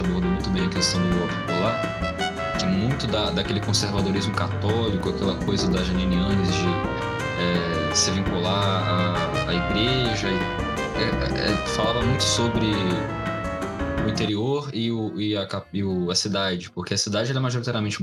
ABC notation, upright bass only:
X:1
M:4/4
L:1/8
Q:1/4=168
K:Gphr
V:1 name="Upright bass" clef=bass
C,,3 G,,3 =A,,2- | =A,,3 =E,,3 D,,2- | D,,3 A,,3 G,,2- | G,,3 D,,3 C,,2- |
C,,3 G,,3 B,,,2- | B,,,3 F,,3 A,,2- | A,,3 C,,3 G,,,2- | G,,,3 D,,2 D,, C,,2- |
C,,3 G,,3 =A,,2- | =A,,3 =E,,2 _E,, D,,2 |]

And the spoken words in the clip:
abordou muito bem a questão do golpe por lá, que muito da, daquele conservadorismo católico, aquela coisa da Janine de é, se vincular à, à igreja, e, é, é, falava muito sobre o interior e, o, e, a, e o, a cidade, porque a cidade é majoritariamente